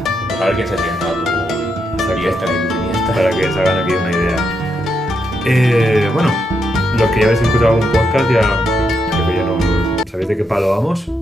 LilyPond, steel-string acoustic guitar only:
\new Staff \with { instrumentName = "Steel-string acoustic guitar" } { \time 7/8 \tempo 4 = 126 bes,8 <bes d' f'>8 <bes d' f'>8 f,8 <bes d' f'>8 bes,8 <bes d' f'>8 | a,8 <cis a e'>8 <a cis' e'>8 e,8 <a cis' e'>8 a,8 <a cis' e'>8 | d8 <a d' fis'>8 <a d' fis'>8 a,8 <fis d' fis'>8 d8 <a d' fis'>8 | g,8 <g bes d'>8 <g bes d'>8 d8 <g bes d'>8 g,8 <g bes d'>8 |
g8 <f' g' bes'>8 <f' g' bes'>8 d8 <f' g' bes'>8 g8 <f' g' bes'>8 | a8 <e' a' cis''>8 <e' a' cis''>8 e8 <e' a' cis''>8 cis'8 <e' a' cis''>8 | }